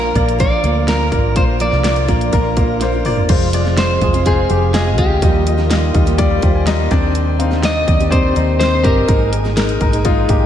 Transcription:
Already playing: A#1 A#2 D3 F3 A#3 D4 F4 A#4 D5 F5
0.14 A#1 F3 A#3 D4 F4 D5, kick, closed hi-hat
0.29 closed hi-hat
0.38 A#2 F3 A#3 D4 F4 A#4 D5, kick, closed hi-hat
0.63 D2 F3 A#3 D4 F4 D5, closed hi-hat
0.88 A#3 F4 A#4, snare, closed hi-hat
0.99 A#3 D4 F4
1.11 G#1 A#3 F4 D5, kick, closed hi-hat
1.35 A#1 A#2 F3 A#3 D4 F4 C5, kick, closed hi-hat
1.59 F3 A#3 D4 F4 A#4 D5, closed hi-hat
1.72 C2, snare
1.84 A#3 F4 D5, snare, closed hi-hat
1.96 closed hi-hat
2.08 A#1 F3 A#3 D4 F4 D5, kick, closed hi-hat
2.21 closed hi-hat
2.32 A#1 A#2 F3 A#3 D4 F4 A#4, kick, closed hi-hat
2.56 F3 A#3 D4 F4 F5, kick, closed hi-hat
2.81 A#3 F4 C5, snare, closed hi-hat
2.92 A#3 D4 F4
3.05 G1 A#3 F4 D5, mid tom, open hi-hat
3.17 floor tom
3.28 F1 C3 F3 G#3 C4 F4 C5, kick, closed hi-hat, crash
3.53 G#3 F4 D5, closed hi-hat
3.65 F2 C3 F3 G#3 C4 F4, snare
3.77 G#3 F4 C5, snare, closed hi-hat
4.01 F1 G#3 F4 G#4, kick, closed hi-hat
4.13 F2 C3 F3 G#3 C4 F4, closed hi-hat
4.26 G#3 F4 G#4 C5, kick, closed hi-hat
4.49 F1 F3 G#3 C4 F4 G4, closed hi-hat
4.74 G#3 F4 G#4 D#5, snare, closed hi-hat
4.85 F3 G#3 C4 F4
4.98 D2 G#3 F4 G4 G#4, kick, closed hi-hat
5.21 D#2 D#3 F3 G3 A#3 D#4 F4 G4 D#5, kick, closed hi-hat
5.47 G3 F4 D#5, closed hi-hat
5.57 D#3 F3 A#3 D#4 G4, snare
5.70 G3 F4 D#5, snare, closed hi-hat
5.94 D#2 G3 F4 D#5 F5, kick, closed hi-hat
6.06 D#3 F3 A#3 D#4 G4, closed hi-hat
6.18 G3 F4 D5 G5, kick, closed hi-hat
6.42 D#2 F3 G3 A#3 D#4 F4 G4 C5, kick, closed hi-hat
6.55 G#5
6.67 G3 F4 D#5 A#5, snare, closed hi-hat
6.78 A#3 D#4 G4
6.91 D#2 C3 D#3 C4 D4 G4 D5, kick, closed hi-hat
7.15 closed hi-hat
7.39 C4 D#4 F5, closed hi-hat
7.51 D#3 C4 D4 G4, snare
7.63 C4 D#4 D5 D#5, snare, closed hi-hat
7.88 D#2 C4 D#4 D5, kick, closed hi-hat
7.99 D#3 C4 D4 G4, closed hi-hat
8.10 C4 D#4 C5 D5, kick, closed hi-hat
8.35 D#2 D#3 C4 D4 D#4 G4 D#5, closed hi-hat
8.59 C4 D#4 C5, snare, closed hi-hat
8.71 C4 D4 G4
8.83 G1 C4 D#4 G4 A#4, kick, closed hi-hat
9.08 G#1 G#2 A#2 G#3 A#3 D#4 G#4 A#4, kick, closed hi-hat
9.32 G#3 D#4 A#4, closed hi-hat
9.44 G#3 A#3 D#4 G#4, snare
9.57 G#3 D#4 A#4, snare, closed hi-hat
9.69 closed hi-hat
9.81 G#1 G#3 D#4 A#4, kick, closed hi-hat
9.92 G#3 A#3 D#4 G#4, closed hi-hat
10.05 G#3 D#4 F4, kick, closed hi-hat
10.28 G#1 G#3 A#3 D#4 G4 G#4 A#5, kick, closed hi-hat
10.42 G5

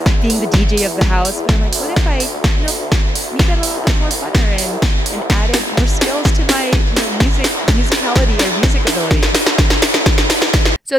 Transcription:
Already playing: E2
0.06 kick, snare
0.30 open hi-hat
0.54 kick, snare
0.77 open hi-hat
1.01 kick, snare
1.25 open hi-hat
1.49 D2, kick, snare
1.73 open hi-hat
1.96 kick, snare
2.20 open hi-hat
2.44 kick, snare
2.68 open hi-hat
2.92 kick, snare
3.15 open hi-hat
3.39 C2, kick, snare
3.63 open hi-hat
3.87 kick, snare
4.11 open hi-hat
4.35 kick, snare
4.58 open hi-hat
4.82 kick, snare
5.06 open hi-hat
5.30 G1, kick, snare
5.54 snare, open hi-hat
5.77 kick, snare
6.01 snare, open hi-hat
6.25 kick, snare
6.49 snare, open hi-hat
6.73 kick, snare
6.96 snare, open hi-hat
7.20 E2, kick, snare
7.44 snare, open hi-hat
7.68 kick, snare
7.92 snare, open hi-hat
8.16 kick, snare
8.39 snare, open hi-hat
8.63 kick, snare
8.87 snare, open hi-hat
9.11 D2, kick, snare
9.23 snare
9.35 snare, open hi-hat
9.46 snare
9.58 kick, snare
9.70 snare
9.82 snare, open hi-hat
9.94 snare
10.06 kick, snare
10.18 snare
10.30 snare, open hi-hat
10.42 snare
10.54 kick, snare
10.65 snare

